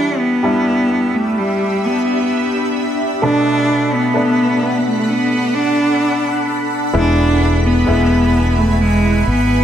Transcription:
Already playing: E3 G3 D4 E4 G4 E5 B5
0.20 B3
0.43 G3 D4 E4
1.13 A3
1.38 G3
1.85 B3
3.22 B2 A3 B3 D4 A4 F#5
3.94 B3
4.14 A3 B3 D4
4.86 A3
5.10 B3
5.54 D4
6.93 E1 E3 G#3 B3 E4 B4 G#5
6.98 D4
7.66 B3
7.86 E1 G#3 B3 E4
8.58 A3
8.80 G#3 C#6
9.27 G#1 B3

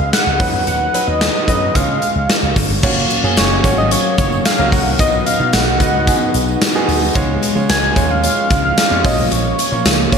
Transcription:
Already playing: G#3 C#4 F4 G#4 B4
0.13 F#5, snare, closed hi-hat
0.27 C#2
0.39 D#2 F#3 C#4 D#4 B4, kick, open hi-hat
0.53 E2
0.67 D#2 F#5, closed hi-hat
0.94 F#3 C#4 D#4 B4, closed hi-hat
1.07 D#2 D#5
1.21 snare, closed hi-hat
1.48 F#2 F#3 C#4 D#4 B4 D#5, kick, closed hi-hat
1.75 C#2 G#3 C#4 F4 C#5 F5, kick, closed hi-hat
1.89 C#3
2.02 closed hi-hat
2.16 C#2
2.29 snare, closed hi-hat
2.43 C#2
2.56 G#1, kick, open hi-hat
2.70 G1
2.83 F#1 F#3 A#3 C#4 F#4 C#5, kick, crash, tambourine
2.96 tambourine
3.10 closed hi-hat, tambourine
3.23 F#2 A#3 C#4 F#4 G#4, tambourine
3.37 F#1 C#5, snare, closed hi-hat, tambourine
3.64 G#1 A#3 C#4 F#4 C#5, kick, closed hi-hat, tambourine
3.78 D#5
3.91 A#3 C#4 F#4 C#5, closed hi-hat, tambourine
4.18 F#1 C#5, kick, closed hi-hat, tambourine
4.32 tambourine
4.45 F5, snare, closed hi-hat, tambourine
4.58 C#2 A#3 C#4 F#4 A#4
4.72 C#2 F#5, kick, open hi-hat, tambourine
4.86 C2, tambourine
4.99 B1 B3 D#4 F#4 D#5, kick, closed hi-hat, tambourine
5.12 tambourine
5.26 F5, closed hi-hat, tambourine
5.39 B2 B3 D#4 F#4 F5
5.53 B1 F#5, snare, closed hi-hat, tambourine
5.80 C#2 B3 D#4 F#4 D#5, kick, closed hi-hat, tambourine
6.07 B3 D#4 F#4 G#4, kick, closed hi-hat, tambourine
6.34 B1, closed hi-hat, tambourine
6.48 tambourine
6.61 snare, closed hi-hat, tambourine
6.74 B3 D#4 F#4 G#4
6.88 D2, open hi-hat, tambourine
7.02 tambourine
7.15 C#2 F3 G#3 C#4 F4 C#5, kick, closed hi-hat, tambourine
7.42 closed hi-hat, tambourine
7.55 C#3 G#3 C#4 F4 C#5, tambourine
7.69 C#2 G#5, snare, closed hi-hat, tambourine
7.96 D#2 G#3 C#4 F4 C#5, kick, closed hi-hat, tambourine
8.10 F5
8.23 G#3 C#4 F4 C#5, closed hi-hat, tambourine
8.50 C#2, kick, closed hi-hat, tambourine
8.65 F5
8.78 snare, closed hi-hat, tambourine
8.91 F2 G#3 C#4 F4 C#5
9.04 A#1 A#3 C#4 F4 C#5 D#5, kick, open hi-hat, tambourine
9.18 B1, tambourine
9.31 A#1 C#5, closed hi-hat, tambourine
9.44 tambourine
9.58 closed hi-hat, tambourine
9.72 A#2 A#3 C#4 F4 C#5, tambourine
9.85 C#2, snare, closed hi-hat, tambourine
10.12 A#1 A#3 C#4 F4 C#5, kick, closed hi-hat, tambourine

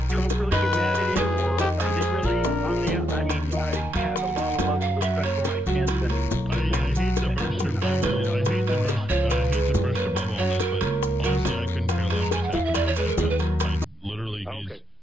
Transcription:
Already playing: B1
0.09 F#3 F#4 G#4, maracas
0.30 F#3 F#4 G#4, high bongo, high timbale, short guiro, maracas
0.51 F#2 D#3 D#4 B4 D#5, high bongo, high timbale, short guiro, maracas
0.73 high bongo, long guiro, maracas
0.94 F#3 F#4 G#4, high bongo, high timbale, maracas
1.16 F2 G#3 F#4 G#4 B4, high bongo, low bongo, high timbale, low timbale, short guiro, maracas
1.38 high bongo, short guiro, maracas
1.58 D#3 D#4 G4 C5 D#5, high bongo, high timbale, long guiro, maracas
1.80 G#3 G#4 C5, high timbale, maracas
2.01 high bongo, high timbale, short guiro, maracas
2.23 A#1 F3 F4 G#4 A#4 D5, high bongo, short guiro, maracas
2.44 D3 D4 D5, high bongo, high timbale, long guiro, maracas
2.66 F3 F4 G#4, high bongo
2.87 D#2, high bongo, low bongo, low timbale, short guiro, maracas
3.08 D#3 D#4 D#5, high bongo, low timbale, short guiro, maracas
3.29 high bongo, high timbale, long guiro, maracas
3.52 D#3 D#4 D#5, maracas
3.73 G#5, high bongo, high timbale, short guiro, maracas
3.93 D#2 F#3 F#4 A#4 F5, high bongo, high timbale, short guiro, maracas
4.16 F#5, high bongo, long guiro, maracas
4.36 D#3 D#4 D#5, high bongo, high timbale, maracas
4.59 F#2 F#3 F#4 A#4, high bongo, low bongo, high timbale, low timbale, short guiro, maracas
4.81 F5, high bongo, short guiro, maracas
5.01 F#3 F#4 E5 F#5, high bongo, high timbale, long guiro, maracas
5.24 A#3 A#4 C#5, high timbale
5.45 A#4, high bongo, high timbale, short guiro, maracas
5.66 C#2 F#3 F#4 F#5, high bongo, short guiro, maracas
5.87 E4, high bongo, high timbale, long guiro, maracas
6.10 A#3 A#4 C#5, high bongo, high timbale
6.31 B1, high bongo, low bongo, short guiro, maracas
6.52 A#2 A#4 B4, high bongo, high timbale, short guiro, maracas
6.73 high bongo, high timbale, long guiro, maracas
6.95 F#3 F#4 F#5, maracas
7.16 high bongo, high timbale, short guiro, maracas
7.38 F#2 A#2 A#4 B4, high bongo, high timbale, short guiro, maracas
7.59 high bongo, long guiro, maracas
7.81 F#3 F#4 C#5 F#5, high bongo, high timbale
8.02 G#2 A#2 B4 C#5, high bongo, low bongo, high timbale, low timbale, short guiro, maracas
8.24 high bongo, short guiro, maracas
8.45 F#3 F#4 F#5, high bongo, high timbale, long guiro, maracas
8.67 B3 B4 D#5, high timbale
8.88 high bongo, high timbale, short guiro, maracas
9.09 C#2 F3 F4 C#5 F5, high bongo, short guiro, maracas
9.30 B4, high bongo, high timbale, long guiro, maracas
9.53 G#3 G#4 B4, high bongo, high timbale, maracas
9.74 F#2, high bongo, low bongo, low timbale, short guiro, maracas
9.95 A#3 A#4 B4 C#5, high bongo, high timbale, short guiro, maracas
10.16 high bongo, high timbale, long guiro, maracas
10.38 F#3 F#4 C#5 F#5
10.60 A#4, high bongo, high timbale, short guiro, maracas
10.81 C#2 A#3 A#4 C#5, high bongo, high timbale, short guiro, maracas
11.03 high bongo, long guiro, maracas
11.23 F#3 F#4 A#4 F#5, high bongo, high timbale, maracas
11.45 F2 A#3 A#4 C#5, high bongo, low bongo, high timbale, short guiro, maracas
11.67 high bongo, short guiro, maracas
11.89 F3 F4 F5, high bongo, high timbale, long guiro, maracas
12.10 G#3 G#4 B4, high timbale
12.21 A#5
12.31 G#5, high bongo, high timbale, short guiro, maracas
12.43 F#5
12.52 E2 E3 E4 E5 F5, high bongo, short guiro, maracas
12.65 E5
12.74 D5, high bongo, high timbale, long guiro, maracas
12.87 C#5
12.96 G#3 G#4 B4, high bongo, high timbale, maracas
13.07 A#4
13.17 D#2 G#4, high bongo, low bongo, low timbale, short guiro, maracas
13.30 B4
13.39 F#3 F#4 A#4, high bongo, high timbale, short guiro, maracas
13.60 high bongo, high timbale, long guiro, maracas

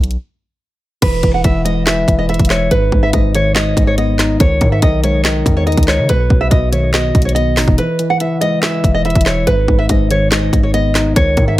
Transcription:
Already playing: B1
0.04 closed hi-hat
0.11 closed hi-hat
1.02 E1 E3 B4, kick, closed hi-hat, crash
1.23 E1 E3, kick, closed hi-hat
1.34 F#5
1.44 E1 E3 E5, kick, closed hi-hat
1.65 G#3 D#5, closed hi-hat
1.86 E3 E5, snare, clap, closed hi-hat
2.08 E1 E3, kick, closed hi-hat
2.19 D#5
2.29 E4 E5, closed hi-hat
2.34 closed hi-hat
2.39 E1, kick, closed hi-hat
2.45 closed hi-hat
2.50 C#5 E5, snare, clap
2.71 G#1 G#2 B4, closed hi-hat
2.92 G#1 G#2, kick
3.03 E5
3.13 G#1 G#2 D#5, kick, closed hi-hat
3.35 D#3 C#5, closed hi-hat
3.55 G#2 D#5, snare, clap, closed hi-hat
3.77 G#1 G#2, kick, closed hi-hat
3.87 C#5
3.98 B3 D#5, closed hi-hat
4.19 D#4, snare, clap, closed hi-hat
4.40 C#2 D#3 C#5, kick, closed hi-hat
4.61 G#2 D#3, kick, closed hi-hat
4.72 E5
4.82 B1 D#3 D#5, kick, closed hi-hat
5.04 G#3 C#5, closed hi-hat
5.24 D#3 D#5, snare, clap, closed hi-hat
5.46 E2 D#3, kick, closed hi-hat
5.57 C#5
5.67 D#4 D#5, closed hi-hat
5.72 closed hi-hat
5.77 C#2, kick, closed hi-hat
5.83 closed hi-hat
5.88 C#5 D#5, snare, clap
5.99 C#3
6.09 B1 B2 B4, closed hi-hat
6.30 B1 B2, kick
6.41 E5
6.51 B1 B2 D#5, kick, closed hi-hat
6.72 D#3 C#5, closed hi-hat
6.94 B2 D#5, snare, clap, closed hi-hat
7.15 B1 B2, kick, closed hi-hat
7.22 C#5, closed hi-hat
7.29 closed hi-hat
7.35 B3 D#5, closed hi-hat
7.57 A1 D#4, snare, clap, open hi-hat
7.68 E1, kick
7.78 E3 B4, closed hi-hat
7.99 E3, closed hi-hat
8.10 F#5
8.20 E3 E5, closed hi-hat
8.41 G#3 D#5, closed hi-hat
8.62 E3 E5, snare, clap, closed hi-hat
8.84 E1 E3, kick, closed hi-hat
8.94 D#5
9.05 E4 E5, closed hi-hat
9.10 closed hi-hat
9.15 E1, kick, closed hi-hat
9.21 closed hi-hat
9.26 C#5 E5, snare, clap
9.47 G#1 G#2 B4, closed hi-hat
9.68 G#1 G#2, kick
9.79 E5
9.89 G#1 G#2 D#5, kick, closed hi-hat
10.11 D#3 C#5, closed hi-hat
10.31 G#2 D#5, snare, clap, closed hi-hat
10.53 G#1 G#2, kick, closed hi-hat
10.63 C#5
10.74 B3 D#5, closed hi-hat
10.95 D#4, snare, clap, closed hi-hat
11.16 C#2 D#3 C#5, kick, closed hi-hat
11.37 G#2 D#3, kick, closed hi-hat
11.48 E5

